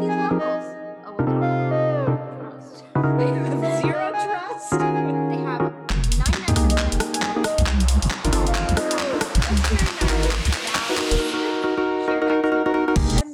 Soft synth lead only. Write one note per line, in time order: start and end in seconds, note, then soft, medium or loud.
0.08 0.14 G#5 medium
0.17 0.25 G#5 medium
0.38 0.55 D#5 medium
1.41 1.69 F5 medium
1.71 2.07 D#5 medium
3.17 3.30 B4 medium
3.61 3.67 E5 medium
3.70 3.78 E5 medium
3.92 4.08 D#5 medium
4.14 4.22 G#5 medium
4.28 4.33 G#5 medium
4.80 4.89 G#5 medium
4.93 4.99 G#5 medium
6.70 6.83 D#5 medium
7.14 7.20 G#5 medium
7.22 7.31 G#5 medium
7.44 7.61 D#5 medium
8.47 8.75 F5 medium
8.77 9.13 D#5 loud
10.23 10.30 B4 medium
11.11 11.18 A#4 medium